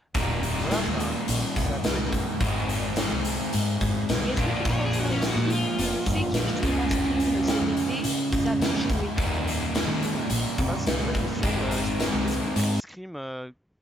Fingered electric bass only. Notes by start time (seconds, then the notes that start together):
0.15 D#1
0.87 D#2
1.29 A#1
1.57 C2
1.86 C2
2.40 G#1
3.12 C2
3.54 G#2
3.81 G#2
4.10 C2
4.37 A#1
4.66 A#1
5.36 A#2
5.79 F1
6.06 G2
6.33 A#1
6.63 C#2
7.61 F2
8.05 C#3
8.33 C#3
8.60 F2
8.90 D2
9.18 D#2
9.87 D#3
10.30 A#1
10.59 C3
10.87 C2
11.43 G#1
12.14 C2
12.56 G#2